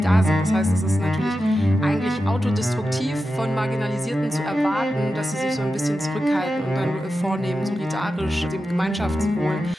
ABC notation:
X:1
M:4/4
L:1/16
Q:1/4=74
K:Cm
V:1 name="Cello" clef=bass
^F,, ^D, =A, F,, G,, D, =B, A, G,, =D, B, G,, _A,, =B,, C, D, | C,4 D, E, D C C, E, C C, D, E, D C | C, E, F, G, C, A, E, F, E,, E, F, G, E,, A, E, F, |]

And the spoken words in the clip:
da sind. Das heißt, es ist natürlich eigentlich autodestruktiv von Marginalisierten zu erwarten, dass sie sich so ein bisschen zurückhalten und dann äh, vornehmen, solidarisch dem Gemeinschaftswohl